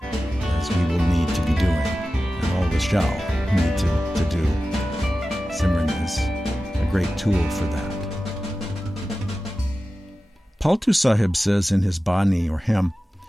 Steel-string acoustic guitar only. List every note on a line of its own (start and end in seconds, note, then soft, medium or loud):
0.02 0.11 G3 soft
0.02 0.12 B3 medium
0.02 0.12 D4 medium
0.02 0.12 G4 medium
0.12 0.31 G2 medium
0.12 0.31 D3 medium
0.12 0.31 G3 medium
0.12 0.31 B3 medium
0.12 0.30 D4 medium
0.12 0.29 G4 medium
0.30 0.41 G3 soft
0.30 0.41 B3 medium
0.30 0.40 D4 medium
0.30 0.41 G4 medium
0.41 0.60 D3 medium
0.41 0.60 A3 medium
0.41 0.60 D4 medium
0.41 0.59 F#4 medium
0.41 0.57 A4 medium
0.59 0.69 D4 soft
0.59 0.70 F#4 medium
0.59 0.69 A4 soft
0.70 0.88 D3 medium
0.70 0.89 A3 medium
0.70 0.89 D4 medium
0.70 0.89 F#4 medium
0.70 0.87 A4 medium
0.89 0.98 D4 soft
0.89 0.99 F#4 soft
0.89 0.99 A4 medium
0.98 1.17 A3 medium
0.98 1.18 D4 medium
0.98 1.17 F#4 medium
0.98 1.15 A4 medium
1.17 1.27 D4 soft
1.17 1.27 F#4 medium
1.17 1.27 A4 medium
1.27 1.46 D3 medium
1.27 1.46 A3 medium
1.27 1.46 D4 medium
1.27 1.46 F#4 medium
1.27 1.45 A4 loud
1.46 1.56 D4 medium
1.46 1.57 F#4 medium
1.46 1.56 A4 medium
1.56 1.75 C3 medium
1.56 1.75 G3 medium
1.56 1.75 C4 medium
1.56 1.74 E4 medium
1.56 1.73 G4 medium
1.74 1.84 C4 soft
1.74 1.84 E4 medium
1.74 1.85 G4 medium
1.84 2.03 C3 medium
1.84 2.03 G3 medium
1.84 2.04 C4 medium
1.84 2.04 E4 medium
1.84 2.03 G4 medium
2.04 2.14 C4 soft
2.04 2.14 E4 soft
2.04 2.14 G4 medium
2.14 2.32 G3 medium
2.14 2.33 C4 medium
2.14 2.32 E4 medium
2.14 2.31 G4 medium
2.32 2.42 C4 soft
2.32 2.42 E4 medium
2.32 2.42 G4 medium
2.42 2.61 C3 medium
2.42 2.61 G3 medium
2.42 2.62 C4 medium
2.42 2.60 E4 medium
2.42 2.59 G4 medium
2.60 2.71 C4 soft
2.60 2.71 E4 medium
2.60 2.71 G4 medium
2.71 2.90 G2 medium
2.71 2.90 D3 medium
2.71 2.90 G3 medium
2.71 2.90 B3 medium
2.71 2.90 D4 loud
2.71 2.89 G4 medium
2.90 2.99 G3 medium
2.90 3.00 B3 medium
2.90 3.00 D4 medium
2.90 3.00 G4 medium
3.00 3.18 G2 medium
3.00 3.19 D3 medium
3.00 3.19 G3 medium
3.00 3.19 B3 medium
3.00 3.18 D4 medium
3.00 3.17 G4 medium
3.18 3.27 G3 soft
3.18 3.28 B3 medium
3.18 3.29 D4 soft
3.18 3.28 G4 medium
3.29 3.47 G3 medium
3.29 3.47 B3 medium
3.29 3.46 D4 medium
3.29 3.45 G4 medium
3.46 3.56 G3 medium
3.46 3.57 B3 medium
3.46 3.57 D4 medium
3.46 3.57 G4 medium
3.57 3.76 G2 medium
3.57 3.76 D3 medium
3.57 3.76 G3 medium
3.57 3.76 B3 medium
3.57 3.76 D4 medium
3.57 3.75 G4 medium
3.76 3.85 G3 soft
3.76 3.86 B3 soft
3.76 3.86 D4 medium
3.76 3.86 G4 medium
3.85 4.04 G2 medium
3.85 4.05 D3 medium
3.85 4.05 G3 medium
3.85 4.05 B3 medium
3.85 4.04 D4 medium
3.85 4.04 G4 medium
4.05 4.14 G3 medium
4.05 4.15 B3 medium
4.05 4.15 D4 medium
4.05 4.15 G4 medium
4.14 4.33 G2 medium
4.14 4.34 D3 medium
4.14 4.34 G3 loud
4.14 4.34 B3 medium
4.14 4.33 D4 medium
4.14 4.32 G4 loud
4.33 4.41 G3 medium
4.33 4.42 B3 medium
4.33 4.43 D4 medium
4.33 4.43 G4 medium
4.43 4.62 G3 medium
4.43 4.62 B3 medium
4.43 4.61 D4 medium
4.43 4.59 G4 medium
4.61 4.71 G3 medium
4.61 4.71 B3 medium
4.61 4.72 D4 medium
4.61 4.72 G4 medium
4.71 4.91 G2 medium
4.71 4.91 D3 medium
4.71 4.91 G3 loud
4.71 4.90 B3 loud
4.71 4.89 D4 loud
4.71 4.88 G4 loud
4.89 5.00 G3 medium
4.89 5.00 B3 medium
4.89 5.00 D4 medium
4.89 5.01 G4 medium
5.00 5.19 G2 medium
5.00 5.19 D3 medium
5.00 5.20 G3 medium
5.00 5.19 B3 medium
5.00 5.18 D4 medium
5.00 5.17 G4 medium
5.18 5.28 G3 soft
5.18 5.29 B3 medium
5.18 5.30 D4 medium
5.18 5.29 G4 medium
5.29 5.48 G3 medium
5.29 5.47 B3 medium
5.29 5.47 D4 medium
5.47 5.57 G3 soft
5.47 5.58 B3 soft
5.47 5.58 D4 soft
5.47 5.58 G4 soft
5.58 5.77 G2 medium
5.58 5.77 D3 medium
5.58 5.77 G3 medium
5.58 5.77 B3 medium
5.58 5.77 D4 medium
5.58 5.76 G4 medium
5.77 5.85 G3 soft
5.77 5.86 B3 medium
5.77 5.87 D4 medium
5.77 5.87 G4 medium
5.87 6.06 G3 medium
5.87 6.06 B3 medium
5.87 6.05 D4 medium
5.87 6.05 G4 medium
6.06 6.15 G3 soft
6.06 6.15 B3 soft
6.06 6.16 D4 medium
6.06 6.16 G4 medium
6.16 6.35 G2 medium
6.16 6.35 D3 medium
6.16 6.35 G3 medium
6.16 6.35 B3 medium
6.16 6.35 D4 medium
6.16 6.33 G4 medium
6.35 6.43 G3 soft
6.35 6.44 B3 soft
6.35 6.45 D4 medium
6.35 6.45 G4 medium
6.44 6.64 G3 medium
6.44 6.64 B3 medium
6.44 6.63 D4 medium
6.44 6.62 G4 medium
6.63 6.72 G3 soft
6.63 6.73 B3 soft
6.63 6.74 D4 medium
6.63 6.74 G4 medium
6.73 6.92 G2 medium
6.73 6.93 D3 medium
6.73 6.93 G3 medium
6.73 6.93 B3 medium
6.73 6.92 D4 medium
6.73 6.91 G4 medium
6.92 7.01 G3 soft
6.92 7.02 B3 medium
6.92 7.03 D4 medium
6.92 7.03 G4 medium
7.02 7.21 G3 medium
7.02 7.22 B3 medium
7.02 7.21 D4 medium
7.02 7.20 G4 medium
7.21 7.33 G3 medium
7.21 7.33 B3 medium
7.21 7.32 D4 medium
7.21 7.32 G4 medium
7.26 10.18 G2 medium
7.30 10.18 D3 medium
7.30 10.18 G3 medium
7.37 10.18 B3 medium
7.37 10.18 D4 medium
7.43 10.18 G4 medium